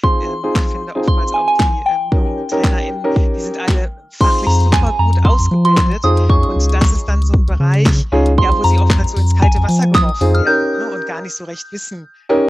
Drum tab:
CC |----------------|----------------|x---------------|----------------|
HH |----------------|----------------|-x-x-x-x-x-x-x-x|-x-x-x-x-x-x-x-x|
CP |----x-------x---|----x-------x---|----x-------x---|----x-------x---|
SD |----o-------o---|----o-------o---|----o-------o---|----o-------o---|
BD |o---o---o---o---|o---o---o---o---|o---o---o---o---|o---o---o---o---|

CC |----------------|----------------|
HH |-xox-xox-xox-xox|----------------|
CP |----x-------x---|----------------|
SD |----o-------o---|----------------|
BD |o---o---o---o---|----------------|